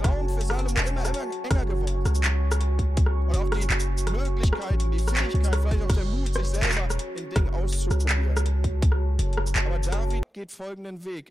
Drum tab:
CC |------------------------------------------------------------------------------------------------|------------------------------------------------------------------------------------------------|------------------------------------------------------------------------------------------------|------------------------------------------------------------------------------------------------|
HH |x-----------------------x-----------x-----------x-----------------------x-----------x-----------|x-----------------------x-----------x-----------x-----------------------x-----------x-----------|x-----------------------x-----------x-----------x-----------------------x-----------x-----------|x-----------x-----------x-----------x-----------x-----------x-----------x-----------x-----------|
SH |------------------------------------------x-----------x-----------x-----------------------------|------------------------------------x-----x-----------------------x-----------------------------|------------------------------------------x-----------x-----------x-----------------------------|------------------------------------x-----x-----------------------x-----------------------------|
CP |------------------------------------------------x-----------------------------------------------|------------------------------------------------x-----------------------------------------------|------------------------------------------------x-----------------------------------------------|------------------------------------------------x-----------------------------------------------|
SD |r-----------------------------r-----------------------------------r-----------------------------|r-----------------------------------r-----------------------------r-----------------------------|------r-----------------------------r-----------------------------------r-----------------------|------r-----------------------------------r-----------------------------r-----------------------|
BD |o-----------------------------------------------------------------------------------------------|o-----------------------------------------------------------------------------------o-----------|o-----------------------------------------------------------------------------------------------|o-----------------------------------------------------------------------------------o-----------|

CC |x-----------------------------------------------------------------------------------------------|------------------------------------------------------------------------------------------------|------------------------------------------------------------------------------------------------|
HH |x-----------------------x-----------x-----------x-----------------------x-----------x-----------|x-----------------------x-----------x-----------x-----------------------x-----------x-----------|x-----------------------x--------x--------------x-----------------------x-----------x-----------|
SH |------------------------------------------x-----------x-----------x-----------------------------|------------------------------------x-----x-----------------------x-----------------------------|------------------------------------------x-----------------------x-----------------------------|
CP |------------------------------------------------x---x---x---------------------------------------|------------------------------------------------x-----------------------------------------------|------------------------------------------------x-----------------------------------------------|
SD |r-----------------------------r-----------------------------------r-----------------------------|r-----------------------------------r-----------------------------r-----------------------------|------r-----------------------------r-----------------------------------r-----------------------|
BD |o-----------------------------------------------------------------------------------------------|o-----------------------------------------------------------------------------------o-----------|o-----------------------------------------------------------------------------------------------|